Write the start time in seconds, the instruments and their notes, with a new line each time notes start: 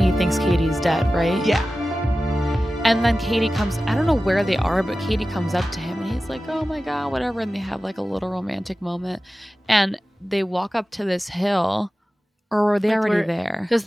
Already playing: ambient pad D4 D5 F5 A5, grand piano F4 A4
0.00 double bass section D2, grand piano D4, kick
0.13 grand piano A4
0.26 grand piano A4
0.38 grand piano D4
0.46 ambient pad B5
0.51 grand piano A4, kick
0.64 grand piano A4
0.77 double bass section F2, grand piano F4
0.89 grand piano F4
1.02 grand piano D4, kick
1.15 grand piano A4
1.28 grand piano A4
1.41 grand piano D4
1.53 grand piano A4, kick, clap
1.66 grand piano A4
1.79 grand piano F4
1.91 grand piano F4
2.04 double bass section D2, grand piano D4, kick
2.16 grand piano A4
2.29 grand piano A4
2.42 grand piano D4
2.54 kick
2.67 grand piano A4
2.79 double bass section F2, grand piano F4
2.92 grand piano F4
3.05 grand piano D4, kick
3.18 grand piano A4
3.30 grand piano A4
3.43 grand piano D4
3.56 kick, clap
3.69 double bass section A1, grand piano A4
3.81 double bass section A1, grand piano F4
3.94 grand piano F4
4.07 double bass section E2, grand piano B3, ambient pad E4, kick
4.20 grand piano G4
4.32 grand piano B3
4.44 grand piano B3, ambient pad E5
4.58 grand piano G4, kick
4.71 grand piano G4
4.83 double bass section G2, grand piano E4
4.88 ambient pad G5
4.96 grand piano E4
5.09 grand piano B3, kick
5.21 grand piano G4
5.34 grand piano B3
5.47 grand piano B3
5.59 grand piano G4, kick, clap
5.72 grand piano G4
5.84 grand piano E4
5.97 grand piano E4
6.10 double bass section E2, grand piano B3, kick
6.22 grand piano G4
6.35 grand piano B3
6.48 grand piano B3
6.61 grand piano G4, kick
6.74 grand piano G4
6.86 double bass section G2, grand piano E4
6.98 grand piano E4
7.11 grand piano B3, kick
7.24 grand piano G4
7.36 grand piano B3
7.49 grand piano B3
7.61 grand piano G4, kick, clap
7.74 grand piano G4
7.87 grand piano E4
8.00 grand piano E4
8.12 double bass section A1, ambient pad A3, grand piano B3, kick
8.25 grand piano E4
8.37 grand piano B3
8.44 ambient pad A4
8.51 grand piano B3
8.63 grand piano E4, kick
8.69 ambient pad B4
8.76 grand piano E4
8.89 double bass section C2, grand piano C4
9.02 grand piano C4
9.15 grand piano B3, kick
9.27 grand piano E4
9.40 grand piano B3
9.52 grand piano B3
9.65 grand piano E4, kick, clap
9.78 grand piano E4
9.91 grand piano C4
10.03 grand piano C4
10.16 double bass section A1, grand piano B3, kick
10.29 grand piano E4
10.42 grand piano B3
10.55 grand piano B3
10.67 grand piano E4, kick
10.80 grand piano E4
10.93 double bass section C2, grand piano C4
11.05 grand piano C4
11.18 grand piano B3, kick
11.31 grand piano E4
11.44 grand piano E4
11.57 grand piano A4
11.69 double bass section E1, grand piano C4, kick, clap
11.82 grand piano C4
11.95 double bass section G1, grand piano B3
12.08 grand piano B3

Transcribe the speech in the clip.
he thinks katie's dead right yeah And then Katie comes, I don't know where they are, but Katie comes up to him and he's like, oh my God, whatever. And they have like a little romantic moment. And they walk up to this hill, or were they Like, already where- there? because